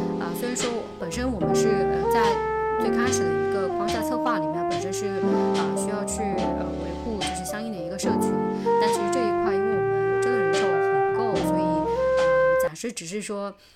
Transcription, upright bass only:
0.00 1.10 G1 medium
1.12 1.39 C#2 medium
1.41 3.02 C2 medium
3.04 3.84 G1 medium
3.88 4.67 E2 medium
4.72 5.78 A1 medium
5.81 6.08 C2 soft
6.10 6.36 D#2 soft
6.38 7.17 D2 medium
7.21 8.00 D2 soft
8.06 9.67 G1 medium
9.72 11.04 A#1 medium
11.08 11.34 A#1 medium
11.35 12.68 C2 medium

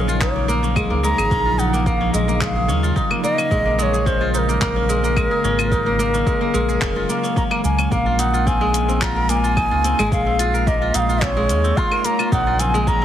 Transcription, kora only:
0.00 0.75 G#3 loud
0.00 0.35 A#3 medium
0.00 0.62 C#4 medium
0.00 1.17 G#4 medium
0.00 0.25 A#4 medium
0.08 1.45 F4 medium
0.21 1.58 D#4 medium
0.36 0.48 A#3 medium
0.48 0.90 A#3 loud
0.63 1.31 C#4 medium
0.76 1.02 G#3 medium
0.90 1.73 A#3 medium
1.03 2.12 G#3 medium
1.18 2.55 G#4 medium
1.31 2.00 C#4 loud
1.46 2.83 F4 medium
1.59 2.95 D#4 medium
1.73 1.86 A#3 medium
1.86 2.28 A#3 medium
2.01 2.68 C#4 medium
2.13 2.40 G#3 medium
2.28 3.10 A#3 medium
2.41 3.50 G#3 loud
2.56 3.92 G#4 medium
2.68 3.38 C#4 loud
2.83 4.20 F4 medium
2.96 4.33 D#4 medium
3.11 3.23 A#3 medium
3.24 3.65 A#3 loud
3.38 4.06 C#4 medium
3.51 3.77 G#3 medium
3.66 4.48 A#3 medium
3.79 4.88 G#3 loud
3.93 5.30 G#4 medium
4.06 4.76 C#4 medium
4.21 5.58 F4 medium
4.34 5.71 D#4 medium
4.49 4.61 A#3 medium
4.61 5.03 A#3 loud
4.76 5.44 C#4 medium
4.89 5.15 G#3 medium
5.04 5.86 A#3 medium
5.16 6.25 G#3 loud
5.31 6.68 G#4 medium
5.44 6.13 C#4 loud
5.59 6.96 F4 medium
5.72 7.34 D#4 medium
5.86 5.99 A#3 medium
5.99 6.41 A#3 loud
6.14 6.81 C#4 medium
6.27 6.53 G#3 medium
6.41 7.09 A#3 medium
6.54 7.97 G#3 medium
6.69 8.05 G#4 medium
6.81 7.23 C#4 loud
6.96 8.06 F4 medium
7.09 7.51 A#3 medium
7.23 7.36 C#4 medium
7.36 7.78 C#4 medium
7.51 7.64 A#3 loud
7.64 7.91 A#3 medium
7.79 8.53 C#4 medium
7.91 9.29 A#3 medium
8.06 8.33 F4 medium
8.19 9.56 D#4 medium
8.34 9.01 F4 medium
8.47 8.80 C4 medium
8.61 9.98 G#3 loud
8.74 8.95 C#4 medium
8.88 9.84 C4 medium
9.02 9.44 F4 loud
9.16 10.44 A#4 medium
9.29 10.67 A#3 medium
9.44 9.71 F4 medium
9.57 10.94 D#4 medium
9.71 10.39 F4 medium
9.84 10.18 C4 medium
9.99 11.35 G#3 loud
10.12 10.33 C#4 medium
10.27 11.22 C4 medium
10.39 10.81 F4 loud
10.54 11.81 A#4 medium
10.67 12.04 A#3 medium
10.82 11.09 F4 medium
10.95 12.32 D#4 medium
11.09 11.77 F4 medium
11.22 11.56 C4 medium
11.37 12.37 G#3 medium
11.50 11.70 C#4 medium
11.64 12.59 C4 medium
11.77 12.19 F4 loud
11.92 13.04 A#4 medium
12.05 13.04 A#3 medium
12.19 12.46 F4 medium
12.32 13.04 D#4 medium
12.47 13.04 F4 medium
12.60 12.93 C4 medium
12.74 13.04 G#3 loud
12.87 13.04 C#4 medium

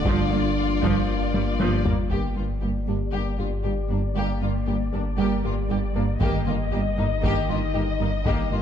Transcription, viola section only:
0.05 0.29 F3 medium
0.31 0.39 A#3 soft
0.82 1.06 F3 medium
1.34 1.42 G3 soft
1.60 1.83 F3 medium
1.85 1.93 A#3 medium
2.10 2.34 A#3 soft
2.37 2.45 A#3 soft
2.62 2.70 A#3 soft
2.88 2.96 A#3 soft
3.13 3.37 A#3 soft
3.39 3.47 A#3 soft
3.65 3.73 A#3 soft
3.90 3.98 A#3 soft
4.16 4.40 A#3 medium
4.41 4.49 A#3 soft
4.67 4.75 A#3 soft
4.93 5.01 A#3 soft
5.18 5.42 A#3 medium
5.44 5.52 A#3 soft
5.70 5.78 A#3 soft
5.95 6.03 A#3 medium
6.21 6.45 A#3 medium
6.47 6.55 A#3 soft
6.72 6.80 A#3 soft
6.97 7.05 A#3 medium
7.23 7.47 A#3 medium
7.49 7.57 A#3 medium
7.74 7.82 A#3 soft
8.00 8.08 A#3 soft
8.26 8.50 A#3 medium
8.52 8.60 A#3 soft

